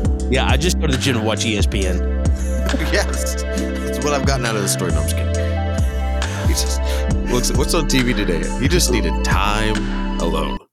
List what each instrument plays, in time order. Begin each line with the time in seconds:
Already playing: synth keys F#5
0.02 808-style bass C2, synth keys G3 C4 D4, analog synth pad A4 C5 D5 E5, kick, closed hi-hat
0.07 synth keys E4 A4
0.20 closed hi-hat
0.34 closed hi-hat
0.49 808-style bass C2, kick, closed hi-hat
0.93 808-style bass G2, clap, closed hi-hat
1.37 open hi-hat
1.59 808-style bass C2, kick
1.82 closed hi-hat
2.25 808-style bass C2, kick, closed hi-hat
2.70 clap, closed hi-hat
3.13 closed hi-hat
3.55 synth keys G3 C4 D4, closed hi-hat
3.60 synth keys E4 A4
4.02 closed hi-hat
4.24 808-style bass C3, kick
4.46 clap, closed hi-hat
4.90 808-style bass E2, synth keys E5, kick, open hi-hat
5.12 synth keys D5
5.34 synth keys E5, closed hi-hat
5.57 synth keys G5
5.78 808-style bass C2, kick, closed hi-hat
6.01 synth keys G5
6.22 808-style bass G2, synth keys A5, clap, closed hi-hat
6.44 808-style bass C2, synth keys B5, kick
6.66 closed hi-hat
7.08 808-style bass D1, synth keys G3 C4 D4, analog synth pad A5, kick, closed hi-hat
7.12 synth keys E4 A4
7.55 808-style bass D1, kick, closed hi-hat
7.99 clap, closed hi-hat
8.43 open hi-hat
8.65 808-style bass A1, kick
8.87 analog synth pad B5, closed hi-hat
9.31 808-style bass D1, kick, closed hi-hat
9.74 synth keys G3 C4 D4 E4 G4, clap, closed hi-hat
10.20 808-style bass F#1, closed hi-hat
10.42 808-style bass D1